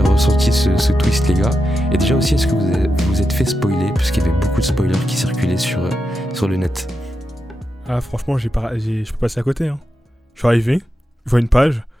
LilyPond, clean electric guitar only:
\new Staff \with { instrumentName = "Clean electric guitar" } { \time 4/4 \key cis \dorian \tempo 4 = 123 gis'1 | e'2 r4 fis'8 gis'8 | b'1 | ais'1 |
gis'1 | e'2 r4 fis'8 gis'8 | }